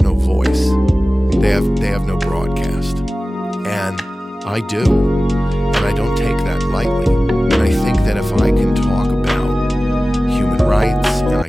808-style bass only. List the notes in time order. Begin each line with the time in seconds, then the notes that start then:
0.00 C2
0.89 C2
1.33 F#1
4.86 F#1
7.06 D#1
7.51 D#2
7.73 D#1
7.95 C#1
8.39 F#1
10.59 F#1